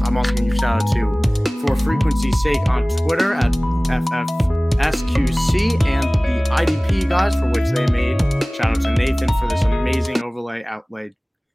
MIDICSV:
0, 0, Header, 1, 4, 480
1, 0, Start_track
1, 0, Key_signature, 5, "minor"
1, 0, Tempo, 434783
1, 648, Time_signature, 4, 2, 24, 8
1, 11278, End_track
2, 0, Start_track
2, 0, Title_t, "Clean electric guitar"
2, 0, Program_c, 0, 27
2, 0, Note_on_c, 0, 56, 76
2, 0, Note_on_c, 0, 59, 93
2, 0, Note_on_c, 0, 71, 103
2, 0, Note_on_c, 0, 80, 82
2, 0, Note_on_c, 0, 82, 90
2, 155, Note_off_c, 0, 71, 0
2, 168, Note_on_c, 0, 71, 96
2, 408, Note_off_c, 0, 80, 0
2, 635, Note_off_c, 0, 82, 0
2, 648, Note_on_c, 0, 82, 102
2, 888, Note_on_c, 0, 80, 83
2, 1128, Note_off_c, 0, 59, 0
2, 1130, Note_on_c, 0, 68, 95
2, 1369, Note_off_c, 0, 56, 0
2, 1608, Note_on_c, 0, 59, 93
2, 1609, Note_off_c, 0, 71, 0
2, 1850, Note_on_c, 0, 56, 80
2, 2083, Note_off_c, 0, 82, 0
2, 2088, Note_on_c, 0, 83, 99
2, 2328, Note_off_c, 0, 80, 0
2, 2555, Note_off_c, 0, 83, 0
2, 2568, Note_off_c, 0, 59, 0
2, 2569, Note_off_c, 0, 56, 0
2, 2569, Note_off_c, 0, 68, 0
2, 2569, Note_on_c, 0, 83, 107
2, 2807, Note_on_c, 0, 76, 79
2, 3047, Note_on_c, 0, 68, 91
2, 3530, Note_on_c, 0, 59, 107
2, 3770, Note_on_c, 0, 52, 76
2, 3994, Note_off_c, 0, 83, 0
2, 4008, Note_on_c, 0, 83, 89
2, 4248, Note_off_c, 0, 76, 0
2, 4475, Note_off_c, 0, 83, 0
2, 4488, Note_off_c, 0, 68, 0
2, 4488, Note_on_c, 0, 83, 103
2, 4729, Note_on_c, 0, 76, 85
2, 4969, Note_off_c, 0, 59, 0
2, 4969, Note_on_c, 0, 68, 85
2, 5209, Note_off_c, 0, 52, 0
2, 5448, Note_on_c, 0, 59, 92
2, 5690, Note_on_c, 0, 52, 76
2, 5915, Note_off_c, 0, 83, 0
2, 5928, Note_on_c, 0, 83, 86
2, 6169, Note_off_c, 0, 76, 0
2, 6403, Note_off_c, 0, 83, 0
2, 6408, Note_off_c, 0, 59, 0
2, 6408, Note_on_c, 0, 64, 103
2, 6409, Note_off_c, 0, 52, 0
2, 6409, Note_off_c, 0, 68, 0
2, 6650, Note_on_c, 0, 75, 83
2, 6889, Note_on_c, 0, 73, 89
2, 7609, Note_on_c, 0, 61, 75
2, 7842, Note_off_c, 0, 64, 0
2, 7847, Note_on_c, 0, 76, 94
2, 8089, Note_off_c, 0, 75, 0
2, 8327, Note_off_c, 0, 73, 0
2, 8331, Note_on_c, 0, 64, 102
2, 8565, Note_off_c, 0, 76, 0
2, 8570, Note_on_c, 0, 75, 86
2, 8809, Note_on_c, 0, 73, 95
2, 9049, Note_off_c, 0, 61, 0
2, 9530, Note_on_c, 0, 61, 79
2, 9763, Note_off_c, 0, 75, 0
2, 9767, Note_on_c, 0, 76, 96
2, 9770, Note_off_c, 0, 64, 0
2, 10244, Note_off_c, 0, 76, 0
2, 10248, Note_on_c, 0, 82, 109
2, 10249, Note_off_c, 0, 61, 0
2, 10249, Note_off_c, 0, 73, 0
2, 10492, Note_on_c, 0, 75, 93
2, 10726, Note_on_c, 0, 68, 86
2, 11211, Note_on_c, 0, 58, 91
2, 11278, Note_off_c, 0, 58, 0
2, 11278, Note_off_c, 0, 68, 0
2, 11278, Note_off_c, 0, 75, 0
2, 11278, Note_off_c, 0, 82, 0
2, 11278, End_track
3, 0, Start_track
3, 0, Title_t, "808-style bass"
3, 0, Program_c, 1, 38
3, 0, Note_on_c, 1, 32, 103
3, 775, Note_on_c, 1, 44, 101
3, 792, Note_off_c, 1, 32, 0
3, 1004, Note_off_c, 1, 44, 0
3, 1016, Note_on_c, 1, 32, 105
3, 1255, Note_on_c, 1, 39, 97
3, 1272, Note_off_c, 1, 32, 0
3, 1363, Note_off_c, 1, 39, 0
3, 1369, Note_on_c, 1, 44, 100
3, 1599, Note_off_c, 1, 44, 0
3, 1849, Note_on_c, 1, 32, 108
3, 2089, Note_on_c, 1, 51, 97
3, 2105, Note_off_c, 1, 32, 0
3, 2209, Note_off_c, 1, 51, 0
3, 2216, Note_on_c, 1, 32, 102
3, 2555, Note_off_c, 1, 32, 0
3, 2569, Note_on_c, 1, 28, 109
3, 2809, Note_on_c, 1, 44, 99
3, 2825, Note_off_c, 1, 28, 0
3, 2929, Note_off_c, 1, 44, 0
3, 2936, Note_on_c, 1, 32, 108
3, 3175, Note_on_c, 1, 40, 99
3, 3192, Note_off_c, 1, 32, 0
3, 3404, Note_off_c, 1, 40, 0
3, 3769, Note_on_c, 1, 28, 107
3, 4009, Note_on_c, 1, 35, 100
3, 4025, Note_off_c, 1, 28, 0
3, 4192, Note_on_c, 1, 28, 98
3, 4209, Note_off_c, 1, 35, 0
3, 4367, Note_off_c, 1, 28, 0
3, 4856, Note_on_c, 1, 40, 105
3, 5195, Note_off_c, 1, 40, 0
3, 5209, Note_on_c, 1, 28, 104
3, 5576, Note_on_c, 1, 40, 101
3, 5593, Note_off_c, 1, 28, 0
3, 5683, Note_off_c, 1, 40, 0
3, 5689, Note_on_c, 1, 28, 104
3, 6042, Note_off_c, 1, 28, 0
3, 6057, Note_on_c, 1, 40, 102
3, 6395, Note_off_c, 1, 40, 0
3, 6409, Note_on_c, 1, 37, 109
3, 6649, Note_on_c, 1, 40, 96
3, 6665, Note_off_c, 1, 37, 0
3, 6769, Note_off_c, 1, 40, 0
3, 6776, Note_on_c, 1, 37, 103
3, 7369, Note_on_c, 1, 44, 99
3, 7385, Note_off_c, 1, 37, 0
3, 7496, Note_on_c, 1, 37, 101
3, 7512, Note_off_c, 1, 44, 0
3, 7603, Note_off_c, 1, 37, 0
3, 7610, Note_on_c, 1, 37, 104
3, 8456, Note_on_c, 1, 49, 100
3, 8472, Note_off_c, 1, 37, 0
3, 8684, Note_off_c, 1, 49, 0
3, 8696, Note_on_c, 1, 37, 109
3, 8936, Note_on_c, 1, 44, 101
3, 8952, Note_off_c, 1, 37, 0
3, 9043, Note_off_c, 1, 44, 0
3, 9048, Note_on_c, 1, 49, 105
3, 9279, Note_off_c, 1, 49, 0
3, 9529, Note_on_c, 1, 37, 106
3, 9881, Note_off_c, 1, 37, 0
3, 9897, Note_on_c, 1, 37, 101
3, 10235, Note_off_c, 1, 37, 0
3, 10249, Note_on_c, 1, 27, 104
3, 10488, Note_on_c, 1, 43, 98
3, 10504, Note_off_c, 1, 27, 0
3, 10609, Note_off_c, 1, 43, 0
3, 10616, Note_on_c, 1, 31, 109
3, 10855, Note_on_c, 1, 39, 99
3, 10872, Note_off_c, 1, 31, 0
3, 11083, Note_off_c, 1, 39, 0
3, 11278, End_track
4, 0, Start_track
4, 0, Title_t, "Drums"
4, 60, Note_on_c, 9, 42, 73
4, 170, Note_off_c, 9, 42, 0
4, 408, Note_on_c, 9, 42, 87
4, 518, Note_off_c, 9, 42, 0
4, 648, Note_on_c, 9, 42, 79
4, 759, Note_off_c, 9, 42, 0
4, 887, Note_on_c, 9, 42, 71
4, 997, Note_off_c, 9, 42, 0
4, 1016, Note_on_c, 9, 36, 89
4, 1127, Note_off_c, 9, 36, 0
4, 1366, Note_on_c, 9, 42, 83
4, 1368, Note_on_c, 9, 36, 92
4, 1476, Note_off_c, 9, 42, 0
4, 1479, Note_off_c, 9, 36, 0
4, 1496, Note_on_c, 9, 42, 70
4, 1606, Note_off_c, 9, 42, 0
4, 1608, Note_on_c, 9, 38, 123
4, 1608, Note_on_c, 9, 42, 68
4, 1718, Note_off_c, 9, 42, 0
4, 1719, Note_off_c, 9, 38, 0
4, 1849, Note_on_c, 9, 36, 90
4, 1849, Note_on_c, 9, 37, 99
4, 1959, Note_off_c, 9, 37, 0
4, 1960, Note_off_c, 9, 36, 0
4, 1980, Note_on_c, 9, 42, 75
4, 2090, Note_off_c, 9, 42, 0
4, 2216, Note_on_c, 9, 36, 100
4, 2327, Note_off_c, 9, 36, 0
4, 2329, Note_on_c, 9, 42, 48
4, 2439, Note_off_c, 9, 42, 0
4, 2456, Note_on_c, 9, 42, 81
4, 2566, Note_off_c, 9, 42, 0
4, 2568, Note_on_c, 9, 36, 102
4, 2569, Note_on_c, 9, 42, 76
4, 2679, Note_off_c, 9, 36, 0
4, 2679, Note_off_c, 9, 42, 0
4, 2807, Note_on_c, 9, 42, 74
4, 2918, Note_off_c, 9, 42, 0
4, 2936, Note_on_c, 9, 36, 91
4, 3047, Note_off_c, 9, 36, 0
4, 3286, Note_on_c, 9, 42, 80
4, 3396, Note_off_c, 9, 42, 0
4, 3416, Note_on_c, 9, 42, 79
4, 3526, Note_off_c, 9, 42, 0
4, 3528, Note_on_c, 9, 38, 124
4, 3639, Note_off_c, 9, 38, 0
4, 3769, Note_on_c, 9, 36, 90
4, 3880, Note_off_c, 9, 36, 0
4, 3900, Note_on_c, 9, 42, 76
4, 4010, Note_off_c, 9, 42, 0
4, 4248, Note_on_c, 9, 42, 86
4, 4358, Note_off_c, 9, 42, 0
4, 4488, Note_on_c, 9, 42, 78
4, 4599, Note_off_c, 9, 42, 0
4, 4727, Note_on_c, 9, 42, 72
4, 4837, Note_off_c, 9, 42, 0
4, 4856, Note_on_c, 9, 36, 89
4, 4967, Note_off_c, 9, 36, 0
4, 5206, Note_on_c, 9, 42, 79
4, 5209, Note_on_c, 9, 36, 95
4, 5316, Note_off_c, 9, 42, 0
4, 5319, Note_off_c, 9, 36, 0
4, 5336, Note_on_c, 9, 42, 82
4, 5446, Note_off_c, 9, 42, 0
4, 5449, Note_on_c, 9, 38, 123
4, 5559, Note_off_c, 9, 38, 0
4, 5690, Note_on_c, 9, 36, 91
4, 5690, Note_on_c, 9, 37, 97
4, 5800, Note_off_c, 9, 36, 0
4, 5800, Note_off_c, 9, 37, 0
4, 5821, Note_on_c, 9, 42, 73
4, 5931, Note_off_c, 9, 42, 0
4, 6057, Note_on_c, 9, 36, 102
4, 6167, Note_off_c, 9, 36, 0
4, 6169, Note_on_c, 9, 42, 77
4, 6279, Note_off_c, 9, 42, 0
4, 6293, Note_on_c, 9, 42, 74
4, 6403, Note_off_c, 9, 42, 0
4, 6409, Note_on_c, 9, 36, 103
4, 6409, Note_on_c, 9, 42, 79
4, 6519, Note_off_c, 9, 36, 0
4, 6519, Note_off_c, 9, 42, 0
4, 6648, Note_on_c, 9, 42, 74
4, 6758, Note_off_c, 9, 42, 0
4, 6777, Note_on_c, 9, 36, 91
4, 6887, Note_off_c, 9, 36, 0
4, 7127, Note_on_c, 9, 42, 79
4, 7237, Note_off_c, 9, 42, 0
4, 7256, Note_on_c, 9, 42, 81
4, 7367, Note_off_c, 9, 42, 0
4, 7369, Note_on_c, 9, 38, 120
4, 7479, Note_off_c, 9, 38, 0
4, 7610, Note_on_c, 9, 36, 92
4, 7720, Note_off_c, 9, 36, 0
4, 7740, Note_on_c, 9, 42, 74
4, 7851, Note_off_c, 9, 42, 0
4, 8088, Note_on_c, 9, 42, 84
4, 8199, Note_off_c, 9, 42, 0
4, 8328, Note_on_c, 9, 42, 76
4, 8439, Note_off_c, 9, 42, 0
4, 8567, Note_on_c, 9, 42, 74
4, 8677, Note_off_c, 9, 42, 0
4, 8696, Note_on_c, 9, 36, 92
4, 8806, Note_off_c, 9, 36, 0
4, 9046, Note_on_c, 9, 42, 82
4, 9048, Note_on_c, 9, 36, 92
4, 9156, Note_off_c, 9, 42, 0
4, 9159, Note_off_c, 9, 36, 0
4, 9175, Note_on_c, 9, 42, 70
4, 9286, Note_off_c, 9, 42, 0
4, 9288, Note_on_c, 9, 42, 65
4, 9289, Note_on_c, 9, 38, 123
4, 9399, Note_off_c, 9, 38, 0
4, 9399, Note_off_c, 9, 42, 0
4, 9529, Note_on_c, 9, 36, 94
4, 9529, Note_on_c, 9, 37, 100
4, 9639, Note_off_c, 9, 37, 0
4, 9640, Note_off_c, 9, 36, 0
4, 9660, Note_on_c, 9, 42, 75
4, 9771, Note_off_c, 9, 42, 0
4, 9897, Note_on_c, 9, 36, 100
4, 10007, Note_off_c, 9, 36, 0
4, 10009, Note_on_c, 9, 42, 48
4, 10119, Note_off_c, 9, 42, 0
4, 10136, Note_on_c, 9, 42, 80
4, 10246, Note_off_c, 9, 42, 0
4, 10249, Note_on_c, 9, 36, 106
4, 10249, Note_on_c, 9, 42, 77
4, 10359, Note_off_c, 9, 36, 0
4, 10359, Note_off_c, 9, 42, 0
4, 10487, Note_on_c, 9, 42, 74
4, 10598, Note_off_c, 9, 42, 0
4, 10616, Note_on_c, 9, 36, 87
4, 10727, Note_off_c, 9, 36, 0
4, 10966, Note_on_c, 9, 42, 84
4, 11077, Note_off_c, 9, 42, 0
4, 11096, Note_on_c, 9, 42, 83
4, 11206, Note_off_c, 9, 42, 0
4, 11208, Note_on_c, 9, 38, 119
4, 11278, Note_off_c, 9, 38, 0
4, 11278, End_track
0, 0, End_of_file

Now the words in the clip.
I'm also going to give a shout out to, for frequency's sake, on Twitter at FF SQC and the IDP guys for which they made. Shout out to Nathan for this amazing overlay outlaid